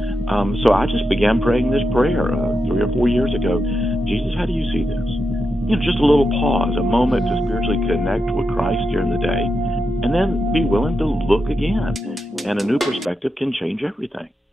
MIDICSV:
0, 0, Header, 1, 4, 480
1, 0, Start_track
1, 0, Tempo, 500000
1, 12529, End_track
2, 0, Start_track
2, 0, Title_t, "Analog synth pad"
2, 0, Program_c, 0, 89
2, 0, Note_on_c, 0, 58, 79
2, 0, Note_on_c, 0, 63, 72
2, 0, Note_on_c, 0, 75, 82
2, 4903, Note_off_c, 0, 63, 0
2, 4924, Note_off_c, 0, 75, 0
2, 4942, Note_on_c, 0, 65, 71
2, 4943, Note_on_c, 0, 77, 86
2, 11439, Note_off_c, 0, 58, 0
2, 11440, Note_off_c, 0, 65, 0
2, 11462, Note_off_c, 0, 77, 0
2, 11478, Note_on_c, 0, 58, 76
2, 11478, Note_on_c, 0, 63, 73
2, 11478, Note_on_c, 0, 75, 91
2, 12529, Note_off_c, 0, 58, 0
2, 12529, Note_off_c, 0, 63, 0
2, 12529, Note_off_c, 0, 75, 0
2, 12529, End_track
3, 0, Start_track
3, 0, Title_t, "Wobble bass"
3, 0, Program_c, 1, 39
3, 0, Note_on_c, 1, 27, 81
3, 4923, Note_off_c, 1, 27, 0
3, 4943, Note_on_c, 1, 27, 85
3, 11460, Note_off_c, 1, 27, 0
3, 11479, Note_on_c, 1, 27, 93
3, 12529, Note_off_c, 1, 27, 0
3, 12529, End_track
4, 0, Start_track
4, 0, Title_t, "Drums"
4, 11480, Note_on_c, 9, 42, 78
4, 11576, Note_off_c, 9, 42, 0
4, 11684, Note_on_c, 9, 42, 55
4, 11780, Note_off_c, 9, 42, 0
4, 11888, Note_on_c, 9, 42, 81
4, 11984, Note_off_c, 9, 42, 0
4, 12092, Note_on_c, 9, 42, 55
4, 12188, Note_off_c, 9, 42, 0
4, 12296, Note_on_c, 9, 38, 114
4, 12296, Note_on_c, 9, 42, 76
4, 12392, Note_off_c, 9, 38, 0
4, 12392, Note_off_c, 9, 42, 0
4, 12499, Note_on_c, 9, 42, 52
4, 12529, Note_off_c, 9, 42, 0
4, 12529, End_track
0, 0, End_of_file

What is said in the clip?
um, so I just began praying this prayer uh, three or four years ago. Jesus, how do you see this? You know, just a little pause, a moment mm-hmm. to spiritually connect with Christ during the day, and then be willing to look again. And a new perspective can change everything.